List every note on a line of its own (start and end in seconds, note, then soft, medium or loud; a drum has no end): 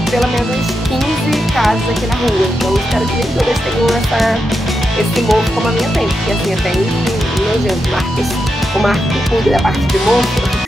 0.07 0.20 A1 medium
0.07 0.21 A2 medium
0.07 0.21 E3 medium
0.07 0.23 A4 medium
0.07 snare loud
0.07 crash medium
0.21 0.36 A1 medium
0.21 0.38 A2 medium
0.21 0.38 E3 medium
0.21 0.38 A3 medium
0.21 0.38 B4 medium
0.21 kick medium
0.21 crash medium
0.37 0.52 A2 medium
0.37 0.52 E3 medium
0.37 1.01 E5 medium
0.37 kick medium
0.37 crash medium
0.53 0.69 A1 medium
0.53 0.68 A2 medium
0.53 0.68 E3 medium
0.53 crash medium
0.68 0.84 A1 medium
0.68 0.84 A2 medium
0.68 0.84 E3 medium
0.68 snare loud
0.68 crash medium
0.85 1.00 E1 medium
0.85 1.01 A2 medium
0.85 1.00 E3 medium
0.85 kick medium
0.85 crash medium
1.00 1.15 A1 medium
1.00 1.17 A2 medium
1.00 1.17 E3 medium
1.00 1.18 A3 loud
1.00 1.18 B4 medium
1.00 kick medium
1.00 crash medium
1.16 1.30 A1 medium
1.16 1.33 A2 medium
1.16 1.33 E3 medium
1.16 1.34 A4 medium
1.16 crash medium
1.32 1.47 A1 medium
1.32 1.48 A2 medium
1.32 1.49 E3 medium
1.32 1.95 E4 medium
1.32 snare loud
1.32 crash medium
1.49 1.63 A1 medium
1.49 1.64 A2 medium
1.49 1.64 E3 medium
1.49 1.65 A3 medium
1.49 kick medium
1.49 crash medium
1.64 1.79 A2 medium
1.64 1.80 A2 medium
1.64 1.80 E3 medium
1.64 kick loud
1.64 crash medium
1.79 1.94 A1 medium
1.79 1.95 A2 medium
1.79 1.96 E3 medium
1.79 crash medium
1.95 2.13 A1 medium
1.95 2.11 A2 medium
1.95 2.11 E3 medium
1.95 snare loud
1.95 crash medium
2.12 2.26 E1 medium
2.12 2.26 E2 loud
2.12 2.27 B2 loud
2.12 2.28 E3 loud
2.12 kick medium
2.12 crash medium
2.28 2.42 E1 medium
2.28 2.43 E2 medium
2.28 2.43 B2 medium
2.28 2.44 E3 loud
2.28 kick medium
2.28 crash medium
2.42 2.57 E1 medium
2.42 2.59 E2 medium
2.42 2.59 B2 medium
2.42 crash medium
2.59 2.73 E1 medium
2.59 2.75 E2 medium
2.59 2.76 B2 medium
2.59 2.76 B5 medium
2.59 snare loud
2.59 crash medium
2.75 2.90 E1 medium
2.75 2.91 E2 medium
2.75 2.92 B2 medium
2.75 2.92 E3 loud
2.75 2.92 G5 medium
2.75 kick medium
2.75 crash medium
2.91 3.06 E2 medium
2.91 3.07 E2 medium
2.91 3.07 B2 medium
2.91 3.08 B5 medium
2.91 kick loud
2.91 crash medium
3.07 3.21 E1 medium
3.07 3.23 E2 medium
3.07 3.23 B2 medium
3.07 3.24 G5 loud
3.07 crash medium
3.22 3.40 E1 medium
3.22 3.39 E2 medium
3.22 3.39 B2 medium
3.22 3.40 E5 medium
3.22 snare loud
3.22 crash medium
3.39 3.54 F#1 medium
3.39 3.55 D3 medium
3.39 3.56 A3 medium
3.39 3.59 D5 medium
3.39 kick medium
3.39 crash medium
3.44 3.56 D4 loud
3.56 3.69 F#1 medium
3.56 3.71 D3 medium
3.56 3.72 A3 medium
3.56 3.72 D4 medium
3.56 3.73 E5 medium
3.56 kick medium
3.56 crash medium
3.70 3.85 F#1 medium
3.70 3.87 D3 medium
3.70 3.87 A3 medium
3.70 4.34 F#5 loud
3.70 crash medium
3.87 4.01 F#1 medium
3.87 4.02 D3 medium
3.87 4.03 A3 medium
3.87 snare loud
3.87 crash medium
4.04 4.18 F#1 medium
4.04 4.19 D3 medium
4.04 4.19 A3 medium
4.04 4.19 D4 medium
4.04 kick medium
4.04 crash medium
4.20 4.33 F#2 medium
4.20 4.34 D3 medium
4.20 4.34 A3 medium
4.20 kick loud
4.20 snare medium
4.36 4.49 F#1 medium
4.36 4.48 D3 medium
4.36 4.49 A3 medium
4.50 4.66 F#1 medium
4.50 4.65 D3 medium
4.50 4.65 A3 medium
4.50 snare medium
4.66 4.81 C#2 medium
4.66 4.81 D3 medium
4.66 4.81 A3 medium
4.66 4.86 F#5 loud
4.66 snare medium
4.81 4.97 A1 medium
4.81 4.95 A2 medium
4.81 4.96 E3 medium
4.81 4.98 A3 loud
4.81 kick loud
4.81 crash medium
4.86 5.02 E5 medium
4.97 5.12 A1 medium
4.97 5.12 A2 medium
4.97 5.12 E3 medium
4.97 crash medium
5.02 5.16 C#5 medium
5.13 5.29 A1 medium
5.13 5.28 A2 medium
5.13 5.28 E3 medium
5.13 snare loud
5.13 crash medium
5.19 5.32 F#5 loud
5.30 5.44 A1 medium
5.30 5.44 A2 medium
5.30 5.45 E3 medium
5.30 5.46 A3 medium
5.30 5.47 E5 medium
5.30 kick medium
5.30 crash medium
5.45 5.59 A2 medium
5.45 5.60 A2 medium
5.45 5.60 E3 medium
5.45 5.63 C#5 medium
5.45 kick medium
5.45 crash medium
5.60 5.77 A1 medium
5.60 5.76 A2 medium
5.60 5.76 E3 medium
5.64 5.79 F#5 loud
5.64 crash medium
5.77 5.92 A1 medium
5.77 5.92 A2 medium
5.77 5.92 E3 medium
5.77 snare loud
5.77 crash medium
5.81 5.95 E5 medium
5.95 6.08 E1 medium
5.95 6.07 A2 medium
5.95 6.08 E3 medium
5.95 6.11 C#5 medium
5.95 kick medium
5.95 crash medium
6.09 6.24 A1 medium
6.09 6.23 A2 loud
6.09 6.24 E3 loud
6.09 6.25 A3 loud
6.09 6.25 F#5 loud
6.09 kick medium
6.09 crash medium
6.24 6.39 A1 medium
6.24 6.38 A2 medium
6.24 6.38 E3 medium
6.24 6.43 E5 medium
6.29 crash medium
6.39 6.56 A1 medium
6.39 6.55 A2 medium
6.39 6.55 E3 medium
6.39 6.58 C#5 medium
6.44 snare loud
6.44 crash medium
6.57 6.72 A1 medium
6.57 6.71 A2 medium
6.57 6.71 E3 medium
6.57 6.72 A3 loud
6.57 7.19 A4 loud
6.57 kick medium
6.57 crash medium
6.72 6.87 A2 medium
6.72 6.87 E3 medium
6.72 kick loud
6.72 crash medium
6.88 7.03 A1 medium
6.88 7.03 A2 medium
6.88 7.03 E3 medium
6.88 crash medium
7.05 7.18 F#1 medium
7.05 7.19 A2 medium
7.05 7.19 E3 medium
7.05 snare loud
7.05 crash medium
7.20 7.34 E1 medium
7.20 7.35 E2 medium
7.20 7.36 B2 loud
7.20 7.36 E3 loud
7.20 kick medium
7.20 crash medium
7.36 7.50 E1 medium
7.36 7.51 E2 medium
7.36 7.52 B2 loud
7.36 7.52 E3 loud
7.36 kick loud
7.36 crash medium
7.53 7.66 E1 medium
7.53 7.67 E2 medium
7.53 7.67 B2 medium
7.53 crash medium
7.68 7.82 E1 medium
7.68 7.83 E2 medium
7.68 7.83 B2 medium
7.68 snare loud
7.68 crash medium
7.84 7.98 E1 medium
7.84 7.98 E2 loud
7.84 7.98 B2 loud
7.84 8.00 E3 loud
7.84 kick medium
7.84 crash medium
7.99 8.14 E2 medium
7.99 8.13 E2 medium
7.99 8.14 B2 medium
7.99 8.16 B5 loud
7.99 kick medium
7.99 crash medium
8.15 8.29 E1 medium
8.15 8.31 E2 medium
8.15 8.31 B2 medium
8.15 8.32 G5 loud
8.15 crash medium
8.30 8.45 G#1 medium
8.30 8.46 E2 medium
8.30 8.46 B2 medium
8.30 snare loud
8.30 crash medium
8.35 8.47 B5 medium
8.46 8.61 F#1 medium
8.46 8.61 D3 loud
8.46 8.62 A3 loud
8.46 8.62 D4 loud
8.46 8.63 A5 loud
8.46 kick medium
8.46 crash medium
8.62 8.76 F#1 loud
8.62 8.78 D3 loud
8.62 8.78 A3 loud
8.62 8.78 D4 medium
8.62 8.78 E5 loud
8.62 kick medium
8.62 snare medium
8.78 8.93 F#1 loud
8.78 8.94 D3 medium
8.78 8.94 A3 medium
8.78 8.94 D5 medium
8.94 9.08 F#1 medium
8.94 9.09 D3 medium
8.94 9.10 A3 medium
8.94 9.11 E5 medium
8.94 high tom medium
9.10 9.24 F#1 medium
9.10 9.26 D3 loud
9.10 9.27 A3 medium
9.10 9.27 D4 medium
9.10 9.26 D5 medium
9.10 high tom medium
9.26 9.40 F#1 medium
9.26 9.42 F#2 loud
9.26 9.42 C#3 loud
9.26 9.42 F#3 loud
9.26 9.42 A4 loud
9.26 kick loud
9.26 mid tom medium
9.41 9.55 F#1 medium
9.41 9.57 F#2 medium
9.41 9.58 C#3 medium
9.41 9.89 A#4 loud
9.58 9.72 F#1 medium
9.58 9.73 F#2 medium
9.58 9.73 C#3 medium
9.58 floor tom medium
9.73 9.87 C#2 medium
9.73 9.89 F#2 medium
9.73 9.89 C#3 medium
9.73 floor tom medium
9.89 10.05 B1 medium
9.89 10.06 B2 medium
9.89 10.05 F#3 loud
9.89 10.04 B3 loud
9.89 kick loud
9.89 crash loud
9.89 crash medium
10.05 10.20 B1 medium
10.05 10.19 B2 medium
10.05 10.20 F#3 loud
10.05 10.20 B3 medium
10.05 crash medium
10.20 10.36 B1 medium
10.20 10.38 B2 medium
10.20 10.37 F#3 loud
10.20 10.37 B3 loud
10.20 10.37 B4 medium
10.20 snare loud
10.20 crash medium
10.34 10.53 B1 medium
10.34 10.51 F#3 loud
10.34 10.53 B3 loud
10.34 10.50 C#5 medium
10.34 kick medium
10.34 crash medium
10.39 10.51 B2 medium
10.45 kick medium
10.50 10.65 B1 loud
10.50 10.65 B2 medium
10.50 10.65 F#3 medium
10.50 10.65 B3 loud
10.50 10.65 D#5 loud
10.50 kick loud
10.50 crash medium